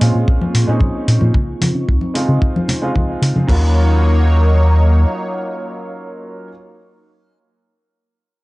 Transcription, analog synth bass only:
0.01 A#2
0.15 A#2
0.28 A#1
0.54 A#2
0.68 A#2
0.81 A#1
1.08 A#2
1.22 A#2
1.61 C#3
1.75 C#3
1.89 C#2
2.15 C#3
2.28 C#3
2.68 C#3
2.82 C#3
2.95 C#2
3.22 C#3
3.36 C#3
3.49 D#2

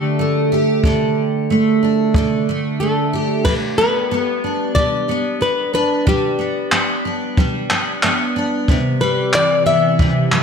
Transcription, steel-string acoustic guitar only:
Already playing: D3 A3 D4
0.19 A3
0.52 G4
0.85 D3
1.50 A3
1.83 D4
2.16 D3
2.49 A3
2.81 A3
3.13 G4
3.46 G3
3.79 B3
4.11 B3
4.44 D4
4.76 G3
5.09 B3
5.41 B3
5.74 D4
6.07 G3
6.39 B3
6.72 B3
7.05 D4
7.38 G3
7.71 B3
8.04 B3
8.36 D4
8.69 C3
9.01 G3
9.34 E3
9.66 B3
9.99 C3
10.32 G3

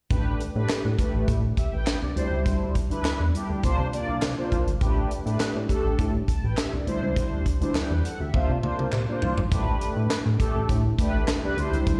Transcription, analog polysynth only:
0.10 A3 D4 G4 B4
0.55 A3 D4 G4 B4
0.98 A3 D4 G4 B4
1.58 G4 E5
1.73 B4 G5
2.02 D5
2.16 G3 D4 E4 C5
2.90 G3 D4 E4 B4
3.33 G3 D4 E4 G4
3.63 A#3 D4 F4 C5
3.92 A#3 D4 F4 D5
4.37 A#3 D4 F4 C5
4.80 A3 D4 G4 B4
5.25 A3 D4 G4 B4
5.69 A3 D4 G4 A4
6.28 A5
6.44 B4 G5
6.58 G4 E5
6.73 D5
6.87 G3 D4 E4 C5
7.61 G3 D4 E4 C5
7.75 B4 G5
8.04 A4 F#5
8.20 G4 E5
8.33 A#3 D4 F4 C5
8.63 A#3 D4 F4 C5
9.08 A#3 D4 F4 C5
9.51 A3 D4 G4 B4
10.39 A3 D4 G4 A4
10.98 A3 D4 G4 B4
11.43 A3 D4 G4 B4
11.57 G3 D4 E4 C5

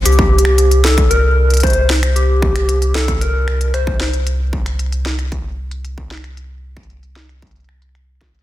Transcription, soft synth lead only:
0.06 G4
0.84 A4
1.11 A#4
1.63 C5
2.16 G4
2.95 A4
3.21 A#4
3.74 C5

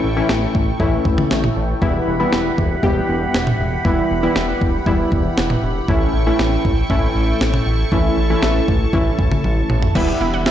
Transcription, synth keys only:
0.17 E3 A3 C#4 E4
0.80 E3 A3 C#4 E4
1.82 E3 G3 B3 E4
2.20 E3 G3 B3 E4
2.83 E3 G3 B3 G4
3.85 E3 G3 B3 E4
4.23 E3 G3 B3 E4
4.87 E3 G3 B3 E4
5.89 E3 A3 C#4 E4
6.27 E3 A3 C#4 E4
6.90 E3 A3 C#4 E4
7.92 E3 A3 C#4 E4
8.30 E3 A3 C#4 E4
8.94 E3 A3 C#4 E4
9.95 E3 G3 B3 E4

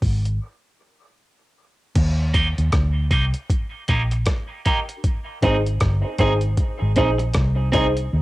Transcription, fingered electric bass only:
0.03 G#1
1.96 D#2
2.58 D#2
2.74 D2
3.11 C2
3.89 A#1
5.43 G#1
5.82 G1
6.20 G#1
6.82 G#1
6.97 A#1
7.35 C2
8.13 D#2

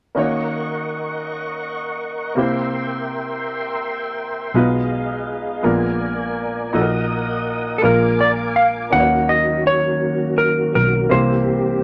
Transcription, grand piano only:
0.15 D#3 A#3 C#4 D#4 F#4
0.19 C#5
2.35 C3 A#3 C4 E4 G4 C5
4.55 B2 G#3 B3 D#4 F4 B4
5.63 A#2 G#3 B3 D4 F4 A#4
6.73 A#2 D#4 F#4 A4
6.82 A#4
7.82 A#2 G#3 A#3 D4 F4 A#4
8.90 D#3 A#3 C#4 D#4 F#4 B4
9.00 C#5
11.09 C3 E3 A#3 C4 G4 C5

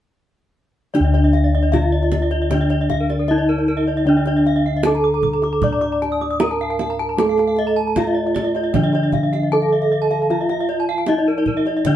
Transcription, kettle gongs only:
0.95 D4
1.00 D2
1.72 D#4
3.28 D#4
4.06 D4
4.85 D#4
5.62 A2
6.41 D#4
7.18 A4
7.97 D#4
8.74 F3
9.52 D#4
10.30 F4
11.09 D#4
11.86 D3

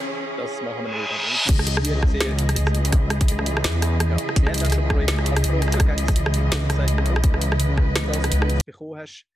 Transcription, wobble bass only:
1.49 C#2
2.57 C#2
3.64 E2
4.36 C#2
5.44 C#2
6.52 C#2
7.02 C2
7.24 C#2
8.32 C#2

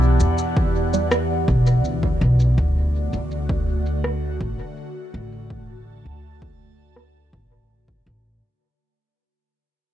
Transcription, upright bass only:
Already playing: B1
0.20 E2
1.48 B1
1.84 D2
2.21 B1
2.58 D2
3.13 D2
4.41 A1
5.14 A1
6.05 D2
7.33 A1
8.06 A1

